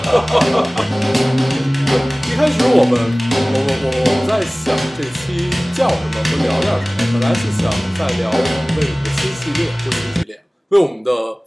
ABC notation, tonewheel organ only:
X:1
M:4/4
L:1/8
Q:"Swing" 1/4=164
K:G#m
V:1 name="Tonewheel organ" clef=bass
D,,2 ^E,,2 G,,2 ^B,,2 | C,2 C,,2 E,,2 B,,2 | A,,2 G,,2 D,,2 =G,,2 | [K:Abdor] E,,2 C,,2 D,,2 F,,2 |
E,,2 _F,,2 =G,,2 B,,2 | A,,2 G,,2 F,,2 E,,2 | D,,2 C,,2 B,,,2 A,,,2 |]